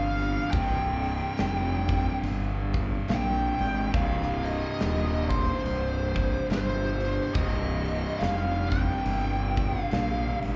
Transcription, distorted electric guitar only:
0, 0, Header, 1, 2, 480
1, 0, Start_track
1, 0, Key_signature, -3, "minor"
1, 0, Tempo, 853485
1, 298, Time_signature, 4, 2, 24, 8
1, 5937, End_track
2, 0, Start_track
2, 0, Title_t, "Distorted electric guitar"
2, 0, Program_c, 0, 30
2, 0, Note_on_c, 0, 36, 87
2, 0, Note_on_c, 0, 43, 94
2, 0, Note_on_c, 0, 48, 84
2, 283, Note_off_c, 0, 43, 0
2, 288, Note_off_c, 0, 36, 0
2, 291, Note_on_c, 0, 36, 86
2, 300, Note_on_c, 0, 43, 83
2, 303, Note_off_c, 0, 48, 0
2, 305, Note_on_c, 0, 48, 92
2, 2201, Note_off_c, 0, 43, 0
2, 2204, Note_off_c, 0, 36, 0
2, 2206, Note_on_c, 0, 36, 83
2, 2215, Note_on_c, 0, 43, 86
2, 2218, Note_off_c, 0, 48, 0
2, 2220, Note_on_c, 0, 48, 93
2, 4123, Note_off_c, 0, 36, 0
2, 4123, Note_off_c, 0, 43, 0
2, 4125, Note_on_c, 0, 36, 89
2, 4133, Note_on_c, 0, 43, 90
2, 4138, Note_off_c, 0, 48, 0
2, 4140, Note_on_c, 0, 48, 91
2, 5937, Note_off_c, 0, 36, 0
2, 5937, Note_off_c, 0, 43, 0
2, 5937, Note_off_c, 0, 48, 0
2, 5937, End_track
0, 0, End_of_file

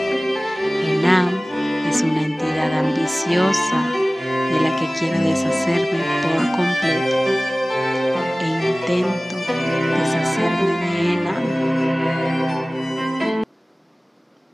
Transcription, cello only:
0, 0, Header, 1, 2, 480
1, 0, Start_track
1, 0, Key_signature, 0, "major"
1, 0, Tempo, 452148
1, 616, Time_signature, 4, 2, 24, 8
1, 3485, Tempo, 442804
1, 11165, Tempo, 472441
1, 14282, End_track
2, 0, Start_track
2, 0, Title_t, "Cello"
2, 0, Program_c, 0, 42
2, 619, Note_on_c, 0, 38, 52
2, 1018, Note_off_c, 0, 38, 0
2, 1571, Note_on_c, 0, 38, 51
2, 1967, Note_off_c, 0, 38, 0
2, 2537, Note_on_c, 0, 40, 50
2, 2935, Note_off_c, 0, 40, 0
2, 3484, Note_on_c, 0, 38, 54
2, 3884, Note_off_c, 0, 38, 0
2, 4447, Note_on_c, 0, 48, 52
2, 4851, Note_off_c, 0, 48, 0
2, 5409, Note_on_c, 0, 43, 58
2, 5811, Note_off_c, 0, 43, 0
2, 6372, Note_on_c, 0, 50, 59
2, 6770, Note_off_c, 0, 50, 0
2, 7332, Note_on_c, 0, 48, 58
2, 7728, Note_off_c, 0, 48, 0
2, 8288, Note_on_c, 0, 48, 59
2, 8685, Note_off_c, 0, 48, 0
2, 9244, Note_on_c, 0, 47, 56
2, 9636, Note_off_c, 0, 47, 0
2, 10195, Note_on_c, 0, 48, 59
2, 11160, Note_on_c, 0, 41, 55
2, 11176, Note_off_c, 0, 48, 0
2, 11624, Note_on_c, 0, 43, 49
2, 11639, Note_off_c, 0, 41, 0
2, 12098, Note_off_c, 0, 43, 0
2, 12104, Note_on_c, 0, 48, 52
2, 13772, Note_off_c, 0, 48, 0
2, 13807, Note_on_c, 0, 60, 51
2, 13889, Note_off_c, 0, 60, 0
2, 14045, Note_on_c, 0, 64, 64
2, 14126, Note_off_c, 0, 64, 0
2, 14282, End_track
0, 0, End_of_file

